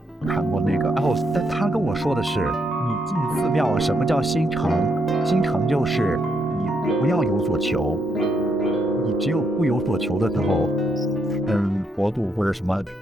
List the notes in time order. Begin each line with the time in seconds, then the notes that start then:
0.22 D#3 A#3 C#4
0.27 F#4 F5
0.65 D#3 A#3 C#4
0.71 F#4 F5
2.02 A#5
2.27 C6
2.46 D#6
2.71 C#6
2.90 C6
3.15 A#5
3.30 D#3 A#3 C#4
3.36 F#4 F5
3.74 D#3 A#3 C#4
3.80 F#4 F5
4.63 D#3 A#3
4.67 C#4 F#4 F5
5.07 D#3 A#3 C#4
5.12 F#4 E5
5.21 F5
5.99 C#6
6.24 C6
6.68 A#5
6.83 G#3 D#4 F4
6.88 F#4 A#4 C5
8.15 G#3 D#4 F4
8.20 F#4 A#4 D#5
8.59 G#3 D#4 F4
8.64 F#4 A#4 B4
8.74 C5
10.36 C#3 G#3 D#4
10.42 F4 B4
10.50 C5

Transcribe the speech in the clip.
谈过那个，然后但他跟我说的是，你进寺庙，什么叫心诚？心诚就是你不要有所求，你只有不有所求的时候，嗯，佛祖或者什么